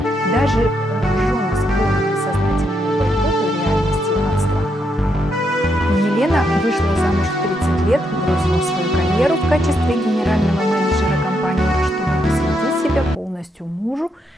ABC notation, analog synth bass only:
X:1
M:4/4
L:1/16
Q:1/4=91
K:G
V:1 name="Analog synth bass" clef=bass
z2 G,,, G,,, z2 G,,, G,,, z G,,, G,,, G,,, z2 G,,, G,,, | z2 G,,, G,,, z2 G,,, G,,, z G,,, G,,, G,,, z2 G,,, G,,, | z2 E,, E,, z2 E,, E,, z E,, E,, E,, z2 E,, E,, | z2 E,, E,, z2 E,, E,, z E,, E,, E,, z2 E,, E,, |
z2 D,, D,, z2 D,, D,, z D,, D,, D,, z2 D,, D,, |]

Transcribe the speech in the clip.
Даже э, жены склонны к бессознательному бойкоту реальности от страха. Елена вышла замуж в 30 лет, бросила свою карьеру в качестве генерального менеджера компании, чтобы посвятить себя полностью мужу